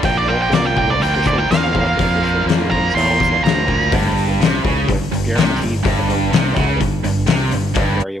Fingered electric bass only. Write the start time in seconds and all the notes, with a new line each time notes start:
0.03 A#1
0.51 C2
1.00 D2
1.51 E2
1.99 F2
2.46 F2
2.95 E2
3.45 D2
3.92 G1
4.40 C2
4.65 C#2
4.88 G1
5.12 G1
5.37 C2
5.60 G1
5.85 G1
6.33 C2
6.57 C#2
6.80 G1
7.05 G1
7.28 C2
7.53 G1
7.75 G1